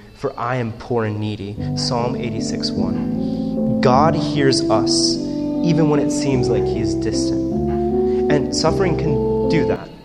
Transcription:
0, 0, Header, 1, 3, 480
1, 0, Start_track
1, 0, Key_signature, 1, "major"
1, 0, Tempo, 811908
1, 922, Time_signature, 6, 3, 24, 8
1, 1399, Tempo, 793651
1, 3799, Tempo, 773196
1, 5925, End_track
2, 0, Start_track
2, 0, Title_t, "French horn"
2, 0, Program_c, 0, 60
2, 922, Note_on_c, 0, 59, 39
2, 1158, Note_on_c, 0, 57, 36
2, 1167, Note_off_c, 0, 59, 0
2, 1645, Note_on_c, 0, 59, 39
2, 1654, Note_off_c, 0, 57, 0
2, 1882, Note_on_c, 0, 60, 41
2, 1891, Note_off_c, 0, 59, 0
2, 2366, Note_on_c, 0, 62, 43
2, 2375, Note_off_c, 0, 60, 0
2, 2605, Note_on_c, 0, 64, 45
2, 2614, Note_off_c, 0, 62, 0
2, 3083, Note_off_c, 0, 64, 0
2, 3086, Note_on_c, 0, 62, 53
2, 3787, Note_off_c, 0, 62, 0
2, 3798, Note_on_c, 0, 66, 47
2, 4048, Note_on_c, 0, 64, 41
2, 4058, Note_off_c, 0, 66, 0
2, 4526, Note_on_c, 0, 65, 50
2, 4535, Note_off_c, 0, 64, 0
2, 4767, Note_on_c, 0, 66, 50
2, 4776, Note_off_c, 0, 65, 0
2, 5072, Note_off_c, 0, 66, 0
2, 5247, Note_on_c, 0, 67, 50
2, 5487, Note_on_c, 0, 69, 59
2, 5496, Note_off_c, 0, 67, 0
2, 5925, Note_off_c, 0, 69, 0
2, 5925, End_track
3, 0, Start_track
3, 0, Title_t, "Grand piano"
3, 0, Program_c, 1, 0
3, 929, Note_on_c, 1, 31, 34
3, 1035, Control_c, 1, 64, 127
3, 1167, Note_on_c, 1, 55, 21
3, 1403, Note_on_c, 1, 59, 25
3, 1408, Note_on_c, 1, 62, 24
3, 1547, Note_off_c, 1, 55, 0
3, 1618, Note_off_c, 1, 59, 0
3, 1621, Note_off_c, 1, 62, 0
3, 1622, Note_off_c, 1, 31, 0
3, 1641, Note_on_c, 1, 33, 29
3, 1652, Control_c, 1, 64, 0
3, 1734, Control_c, 1, 64, 127
3, 1876, Note_on_c, 1, 54, 26
3, 2122, Note_on_c, 1, 57, 26
3, 2126, Note_on_c, 1, 60, 28
3, 2261, Note_off_c, 1, 54, 0
3, 2336, Note_off_c, 1, 57, 0
3, 2337, Note_off_c, 1, 33, 0
3, 2339, Note_off_c, 1, 60, 0
3, 2351, Note_on_c, 1, 31, 35
3, 2371, Control_c, 1, 64, 0
3, 2483, Control_c, 1, 64, 127
3, 2598, Note_on_c, 1, 55, 24
3, 2837, Note_on_c, 1, 59, 27
3, 2984, Note_off_c, 1, 55, 0
3, 3077, Note_on_c, 1, 55, 27
3, 3223, Note_off_c, 1, 59, 0
3, 3315, Note_on_c, 1, 59, 27
3, 3462, Note_off_c, 1, 55, 0
3, 3555, Note_on_c, 1, 55, 29
3, 3701, Note_off_c, 1, 59, 0
3, 3771, Note_off_c, 1, 31, 0
3, 3787, Note_on_c, 1, 36, 34
3, 3796, Note_off_c, 1, 55, 0
3, 3808, Control_c, 1, 64, 0
3, 3923, Control_c, 1, 64, 127
3, 4037, Note_on_c, 1, 55, 25
3, 4289, Note_on_c, 1, 60, 26
3, 4293, Note_on_c, 1, 64, 29
3, 4424, Note_off_c, 1, 55, 0
3, 4495, Note_off_c, 1, 36, 0
3, 4503, Note_off_c, 1, 60, 0
3, 4505, Note_off_c, 1, 64, 0
3, 4530, Note_on_c, 1, 38, 37
3, 4533, Control_c, 1, 64, 0
3, 4621, Control_c, 1, 64, 127
3, 4775, Note_on_c, 1, 59, 31
3, 5007, Note_off_c, 1, 59, 0
3, 5017, Note_on_c, 1, 59, 31
3, 5021, Note_on_c, 1, 62, 33
3, 5218, Note_off_c, 1, 38, 0
3, 5222, Note_off_c, 1, 59, 0
3, 5225, Note_off_c, 1, 62, 0
3, 5246, Note_on_c, 1, 36, 41
3, 5248, Control_c, 1, 64, 0
3, 5354, Control_c, 1, 64, 127
3, 5489, Note_on_c, 1, 57, 27
3, 5724, Note_on_c, 1, 60, 31
3, 5868, Note_off_c, 1, 57, 0
3, 5925, Note_off_c, 1, 36, 0
3, 5925, Note_off_c, 1, 60, 0
3, 5925, End_track
0, 0, End_of_file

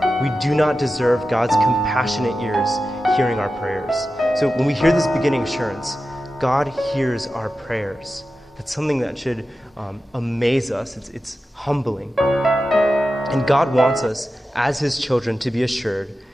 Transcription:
0, 0, Header, 1, 2, 480
1, 0, Start_track
1, 0, Key_signature, 4, "minor"
1, 0, Tempo, 975610
1, 744, Tempo, 1056338
1, 1704, Tempo, 1226994
1, 2184, Time_signature, 12, 3, 24, 8
1, 2184, Tempo, 1290323
1, 3144, Tempo, 1192843
1, 5064, Tempo, 1060071
1, 5909, End_track
2, 0, Start_track
2, 0, Title_t, "Grand piano"
2, 0, Program_c, 0, 0
2, 0, Control_c, 0, 64, 127
2, 0, Note_on_c, 0, 42, 44
2, 0, Note_on_c, 0, 57, 37
2, 0, Note_on_c, 0, 63, 36
2, 0, Note_on_c, 0, 75, 65
2, 0, Note_on_c, 0, 76, 73
2, 11, Note_on_c, 0, 78, 76
2, 23, Note_on_c, 0, 66, 40
2, 162, Note_off_c, 0, 63, 0
2, 255, Note_on_c, 0, 69, 36
2, 396, Note_off_c, 0, 66, 0
2, 494, Note_on_c, 0, 63, 37
2, 642, Note_off_c, 0, 69, 0
2, 721, Note_off_c, 0, 42, 0
2, 733, Note_on_c, 0, 81, 74
2, 737, Note_off_c, 0, 78, 0
2, 744, Note_off_c, 0, 63, 0
2, 746, Note_on_c, 0, 44, 44
2, 750, Control_c, 0, 64, 0
2, 754, Note_off_c, 0, 75, 0
2, 754, Note_off_c, 0, 76, 0
2, 755, Note_off_c, 0, 57, 0
2, 830, Control_c, 0, 64, 127
2, 982, Note_on_c, 0, 56, 34
2, 1211, Note_on_c, 0, 80, 62
2, 1213, Note_off_c, 0, 81, 0
2, 1225, Note_on_c, 0, 60, 34
2, 1359, Note_off_c, 0, 56, 0
2, 1443, Note_on_c, 0, 78, 69
2, 1451, Note_off_c, 0, 80, 0
2, 1455, Note_on_c, 0, 66, 35
2, 1606, Note_off_c, 0, 60, 0
2, 1703, Note_on_c, 0, 68, 31
2, 1807, Note_on_c, 0, 76, 56
2, 1813, Note_off_c, 0, 78, 0
2, 1842, Note_off_c, 0, 66, 0
2, 1925, Note_on_c, 0, 75, 57
2, 1931, Note_off_c, 0, 76, 0
2, 1935, Note_on_c, 0, 60, 29
2, 2083, Note_off_c, 0, 68, 0
2, 2165, Note_on_c, 0, 37, 36
2, 2168, Note_off_c, 0, 75, 0
2, 2169, Note_on_c, 0, 56, 27
2, 2170, Note_off_c, 0, 44, 0
2, 2174, Note_on_c, 0, 61, 25
2, 2174, Note_on_c, 0, 75, 62
2, 2179, Note_on_c, 0, 64, 27
2, 2184, Note_off_c, 0, 60, 0
2, 2193, Control_c, 0, 64, 0
2, 2272, Control_c, 0, 64, 127
2, 2899, Note_on_c, 0, 73, 47
2, 2905, Note_off_c, 0, 75, 0
2, 4824, Note_off_c, 0, 73, 0
2, 5038, Note_off_c, 0, 37, 0
2, 5040, Note_off_c, 0, 56, 0
2, 5043, Note_off_c, 0, 61, 0
2, 5045, Note_off_c, 0, 64, 0
2, 5053, Note_on_c, 0, 73, 70
2, 5062, Note_on_c, 0, 37, 49
2, 5072, Control_c, 0, 64, 0
2, 5145, Control_c, 0, 64, 127
2, 5174, Note_on_c, 0, 76, 76
2, 5180, Note_off_c, 0, 73, 0
2, 5293, Note_on_c, 0, 75, 76
2, 5302, Note_off_c, 0, 76, 0
2, 5304, Note_on_c, 0, 56, 40
2, 5549, Note_on_c, 0, 61, 37
2, 5693, Note_off_c, 0, 56, 0
2, 5778, Note_on_c, 0, 76, 76
2, 5782, Note_off_c, 0, 75, 0
2, 5790, Note_on_c, 0, 68, 42
2, 5909, Note_off_c, 0, 37, 0
2, 5909, Note_off_c, 0, 61, 0
2, 5909, Note_off_c, 0, 68, 0
2, 5909, Note_off_c, 0, 76, 0
2, 5909, End_track
0, 0, End_of_file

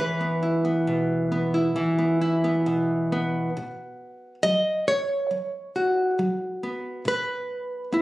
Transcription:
0, 0, Header, 1, 2, 480
1, 0, Start_track
1, 0, Tempo, 887574
1, 1907, Time_signature, 4, 2, 24, 8
1, 3344, Tempo, 872093
1, 4349, End_track
2, 0, Start_track
2, 0, Title_t, "Nylon-string guitar"
2, 0, Program_c, 0, 24
2, 0, Note_on_c, 0, 52, 65
2, 0, Note_on_c, 0, 71, 83
2, 112, Note_on_c, 0, 59, 40
2, 231, Note_on_c, 0, 64, 46
2, 341, Note_off_c, 0, 59, 0
2, 350, Note_on_c, 0, 59, 43
2, 472, Note_on_c, 0, 47, 60
2, 699, Note_off_c, 0, 59, 0
2, 712, Note_on_c, 0, 59, 41
2, 818, Note_off_c, 0, 64, 0
2, 834, Note_on_c, 0, 64, 39
2, 932, Note_off_c, 0, 52, 0
2, 941, Note_off_c, 0, 47, 0
2, 950, Note_on_c, 0, 52, 69
2, 1064, Note_off_c, 0, 59, 0
2, 1073, Note_on_c, 0, 59, 41
2, 1186, Note_off_c, 0, 64, 0
2, 1198, Note_on_c, 0, 64, 42
2, 1308, Note_off_c, 0, 59, 0
2, 1320, Note_on_c, 0, 59, 39
2, 1440, Note_on_c, 0, 47, 56
2, 1677, Note_off_c, 0, 59, 0
2, 1689, Note_on_c, 0, 59, 42
2, 1888, Note_off_c, 0, 47, 0
2, 1888, Note_off_c, 0, 52, 0
2, 1890, Note_off_c, 0, 64, 0
2, 1911, Note_off_c, 0, 71, 0
2, 1929, Note_on_c, 0, 47, 58
2, 2348, Note_off_c, 0, 47, 0
2, 2396, Note_on_c, 0, 75, 84
2, 2402, Note_on_c, 0, 54, 51
2, 2629, Note_off_c, 0, 75, 0
2, 2639, Note_on_c, 0, 73, 88
2, 2825, Note_off_c, 0, 54, 0
2, 2870, Note_on_c, 0, 54, 55
2, 3114, Note_on_c, 0, 66, 38
2, 3299, Note_off_c, 0, 54, 0
2, 3348, Note_on_c, 0, 54, 58
2, 3585, Note_off_c, 0, 59, 0
2, 3592, Note_on_c, 0, 59, 43
2, 3779, Note_off_c, 0, 54, 0
2, 3800, Note_off_c, 0, 66, 0
2, 3821, Note_on_c, 0, 47, 61
2, 3832, Note_off_c, 0, 73, 0
2, 3838, Note_on_c, 0, 71, 84
2, 4254, Note_off_c, 0, 47, 0
2, 4296, Note_off_c, 0, 59, 0
2, 4303, Note_on_c, 0, 59, 56
2, 4309, Note_on_c, 0, 64, 41
2, 4349, Note_off_c, 0, 59, 0
2, 4349, Note_off_c, 0, 64, 0
2, 4349, Note_off_c, 0, 71, 0
2, 4349, End_track
0, 0, End_of_file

